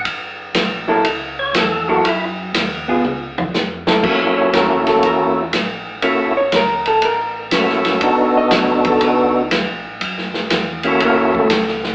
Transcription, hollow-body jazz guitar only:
X:1
M:4/4
L:1/8
Q:"Swing" 1/4=120
K:B
V:1 name="Hollow-body jazz guitar"
z3 [F,A,E=A] z3 [F,^A,E=A] | z3 [B,^EG] z3 [F,A,=E=A] | z c A =A ^A z3 | z c A =A ^A z3 |
z d B =A B z3 | z4 [A,A] [=A,=A]2 z |]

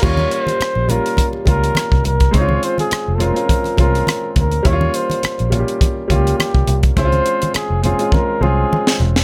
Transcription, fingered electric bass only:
X:1
M:4/4
L:1/16
Q:"Swing 16ths" 1/4=104
K:Ebmix
V:1 name="Fingered electric bass" clef=bass
E,,2 z3 B,,,2 z3 D,,2 z C,, C,,2 | D,,2 z3 F,,,2 z3 C,,2 z2 =D,,2 | E,,2 z3 B,,,2 z3 D,,2 z C,, C,,2 | D,,2 z3 F,,,2 z3 C,,2 z2 _F,,,2 |]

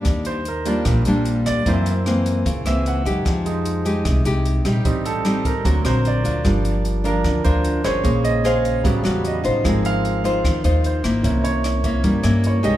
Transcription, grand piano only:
X:1
M:4/4
L:1/8
Q:1/4=150
K:Eb
V:1 name="Grand piano"
z c B2 z3 d | c2 z3 _f _g2 | z6 z G- | G =A2 B2 c d2 |
z3 B2 c2 _d- | _d e f2 z2 e2- | e f3 z2 c2- | c _d3 z2 d e |]
V:2 name="Grand piano"
z3 [G,DF]4- [G,DF] | [B,C_F]8 | z [A,E] z6 | [G,CE] z3 [^F,^A,C] z3 |
[F,B,D] z2 [F,B,D] z4 | [_D,A,]4 [^C,^F,G,=B,] z3 | [F,B,C] z6 z | [=E,B,_D]3 z [E,B,D] z3 |]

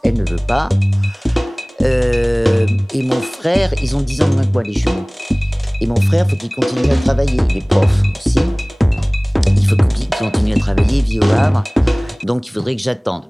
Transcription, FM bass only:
X:1
M:4/4
L:1/16
Q:1/4=137
K:Gm
V:1 name="FM bass" clef=bass
G,,,4- G,,, z G,,3 z2 B,,, z4 | G,,,4- G,,, z G,,3 z6 z | G,,,4- G,,, z G,,3 z2 B,,, z4 | G,,,4- G,,, z G,,3 z4 z D,, z |
G,,,4- G,,, z G,,3 z2 B,,, z4 | G,,,4- G,,, z G,,3 z6 z | G,,,4- G,,, z G,,3 z2 B,,, z4 |]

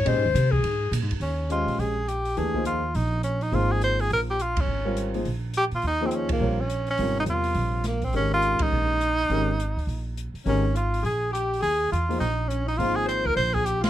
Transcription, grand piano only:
X:1
M:4/4
L:1/8
Q:"Swing" 1/4=207
K:Ebmix
V:1 name="Grand piano"
[A,DGce] z6 z | z2 [A,DGce]3 z3 | [_F,=A,=DG_c] [=F,B,E_A=c]2 z4 z | [F,B,EAc]4- [F,B,EAc] z3 |
z [G,CFBd]2 [F,B,EAc] z4 | z [F,B,EAc]3 [G,CFBd] z3 | [C,G,FBd]4- [C,G,FBd] z3 | [E,A,DGB]4- [E,A,DGB] z3 |
[E,A,DGB] z6 z | [E,A,DGB] z6 z | z3 [F,B,EAc] z4 | [F,B,EAc]4- [F,B,EAc] z3 |]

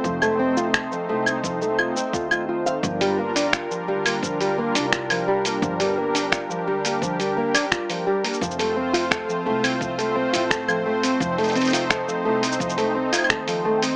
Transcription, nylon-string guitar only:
X:1
M:4/4
L:1/16
Q:1/4=86
K:Gm
V:1 name="Nylon-string guitar"
F, A, C F A F, A, C F, A, F C F F F f | F, G, B, D F F, G, B, F, G, B, D F F, G, B, | F, G, B, D F F, G, B, F, G, B, D F F, G, B, | F, A, C F A F, A, C F, A, C F A F, A, C |
F, A, C F A F, A, C F, A, C F A F, A, C |]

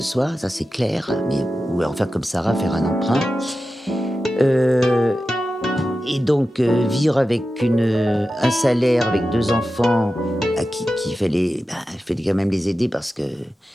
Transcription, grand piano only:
X:1
M:4/4
L:1/16
Q:"Swing 16ths" 1/4=86
K:A
V:1 name="Grand piano"
z6 [F,A,CEG]6 z2 [=G,B,CEA]2 | [=G,B,^B,CEA]2 z4 [G,=B,CEA]2 z8 | [F,B,C^DA]2 z4 [F,B,CDA]2 z2 [DA] [FB] [Gc] [A^d] [cf] [da]- | [^da] z3 [E,,F,B,C=DG]2 z4 [E,,F,B,CDB]2 z4 |]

